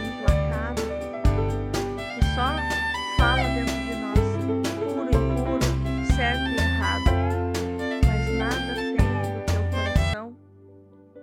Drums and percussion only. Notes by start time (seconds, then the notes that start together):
0.04 closed hi-hat
0.28 kick, closed hi-hat
0.53 closed hi-hat
0.77 snare, closed hi-hat
1.01 closed hi-hat
1.25 kick, closed hi-hat
1.49 closed hi-hat
1.74 snare, closed hi-hat
1.98 closed hi-hat
2.22 kick, closed hi-hat
2.46 closed hi-hat
2.70 snare, closed hi-hat
2.94 closed hi-hat
3.19 kick, closed hi-hat
3.43 closed hi-hat
3.67 snare, closed hi-hat
3.92 closed hi-hat
4.16 kick, closed hi-hat
4.40 closed hi-hat
4.64 snare, closed hi-hat
4.89 closed hi-hat
5.12 kick, closed hi-hat
5.37 closed hi-hat
5.61 snare, closed hi-hat
5.86 closed hi-hat
6.10 kick, closed hi-hat
6.34 closed hi-hat
6.57 snare, closed hi-hat
6.82 closed hi-hat
7.06 kick, closed hi-hat
7.30 closed hi-hat
7.54 snare, closed hi-hat
7.79 closed hi-hat
8.03 kick, closed hi-hat
8.27 closed hi-hat
8.51 snare, closed hi-hat
8.75 closed hi-hat
8.99 kick, closed hi-hat
9.23 closed hi-hat
9.48 snare, closed hi-hat
9.72 closed hi-hat
9.95 kick, closed hi-hat